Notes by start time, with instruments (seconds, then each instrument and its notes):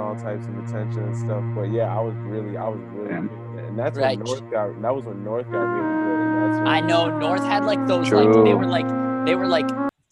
Already playing: string section A#2
4.35 string section A#2
5.47 duduk F4
5.81 duduk D#4
7.08 duduk D4
7.27 duduk C#4
7.67 duduk C#4
7.80 duduk C4
8.15 duduk A#3
8.59 duduk C4
9.77 duduk C#4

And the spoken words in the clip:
all types of attention and stuff. But yeah, I was really I was really Yeah. feeling it, and that's Right. when North got that was when North got really good, and that's when i know north had like those like they were like they were like